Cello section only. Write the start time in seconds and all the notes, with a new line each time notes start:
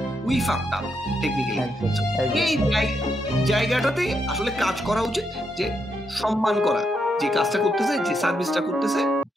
0.29 F2
1.06 C2
1.82 G#2
2.56 C#3
3.30 C3
4.05 C3
4.83 F2
5.63 C2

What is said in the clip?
we fucked up technically এই জায়গাটাতে আসলে কাজ করা উচিত যে সম্মান করা। যে কাজটা করতেছে যে সার্ভিসটা করতেছে